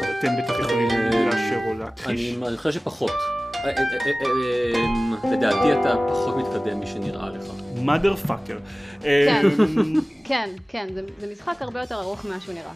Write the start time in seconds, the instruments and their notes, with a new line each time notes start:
Already playing: steel-string acoustic guitar G4
0.01 steel-string acoustic guitar G2, mandolin G5
0.26 mandolin F5
0.49 mandolin D5
0.69 mandolin A#4
0.90 mandolin G4
1.12 mandolin F4
1.31 mandolin G4
3.07 mandolin D5
3.54 mandolin F5
3.77 mandolin G5
4.00 mandolin A#5
4.25 mandolin D6
4.74 steel-string acoustic guitar G#2, mandolin G#5 C6
5.23 steel-string acoustic guitar C4
5.50 steel-string acoustic guitar G2, mandolin F5 D6
5.55 steel-string acoustic guitar G3
5.61 steel-string acoustic guitar B3
5.65 steel-string acoustic guitar F4
5.70 steel-string acoustic guitar B4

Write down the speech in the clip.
אתם בטח יכולים אה, לאשר או להכחיש. אני חושב שפחות. אה, אה, לדעתי אתה פחות מתקדם משנראה לך. mother fucker. כן. כן, כן, זה- זה משחק הרבה יותר ארוך ממה שהוא נראה.